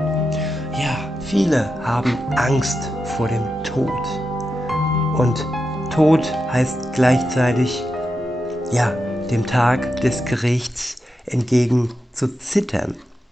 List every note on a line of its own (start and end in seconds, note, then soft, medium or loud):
0.00 2.27 D#2 medium
0.00 0.74 D#5 medium
0.18 0.48 G3 soft
0.37 0.68 G4 soft
0.57 1.19 C4 soft
0.74 1.14 G5 medium
0.95 1.26 G3 soft
1.15 1.46 G4 soft
1.34 1.98 C4 soft
1.74 2.06 G3 soft
1.94 2.26 G4 soft
2.14 2.34 C4 soft
2.28 4.64 D2 medium
2.32 3.11 F5 medium
2.54 2.85 G3 soft
2.74 3.05 G4 soft
2.92 3.55 B3 soft
3.10 3.89 G5 medium
3.31 3.62 G3 soft
3.52 3.83 G4 soft
3.71 4.34 B3 soft
3.88 4.70 B5 medium
4.10 4.42 G3 soft
4.31 4.63 G4 soft
4.52 4.72 B3 soft
4.69 7.11 D#2 medium
4.69 5.53 C6 medium
4.93 5.26 G3 soft
5.14 5.47 G4 soft
5.35 6.01 C4 soft
5.53 5.95 G#5 medium
5.76 6.08 G3 soft
5.93 6.28 G4 soft
5.93 6.35 D#5 medium
6.15 6.79 C4 soft
6.33 7.13 G5 medium
6.55 6.87 G3 soft
6.74 7.06 G4 soft
6.94 7.14 C4 soft
7.07 8.77 F2 medium
7.12 7.94 F5 medium
7.34 7.66 F3 soft
7.53 7.87 G#4 soft
7.74 8.44 C4 soft
7.94 8.84 D#5 medium
8.17 8.53 F3 soft
8.38 8.75 G#4 soft
8.61 8.84 C4 soft
8.82 9.77 G2 soft
8.82 9.77 D5 medium
9.07 9.45 F3 soft
9.31 9.70 G4 soft
9.54 9.79 B3 soft
9.75 10.34 C2 soft
9.75 10.34 D5 medium
10.04 10.34 D#3 soft
10.28 10.34 G4 soft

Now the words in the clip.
Ja, viele haben Angst vor dem Tod. Und Tod heißt gleichzeitig, ja, dem Tag des Gerichts entgegen zu zittern.